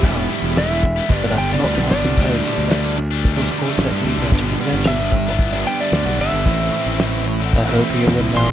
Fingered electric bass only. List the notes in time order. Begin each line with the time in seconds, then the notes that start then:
0.03 E1
0.42 E1
1.10 G1
1.63 D2
1.77 B1
1.90 G1
2.04 C2
2.18 D2
2.58 D2
3.78 A1
3.91 G2
4.04 D2
4.18 C2
4.32 G1
4.72 G1
5.92 D2
6.06 B1
6.19 G1
6.32 G1
6.46 A1
6.86 A1
8.06 E2
8.20 C2
8.33 A1
8.46 F#1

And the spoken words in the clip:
pounds, but I cannot help supposing that he was also eager to revenge himself on me. I hope you will now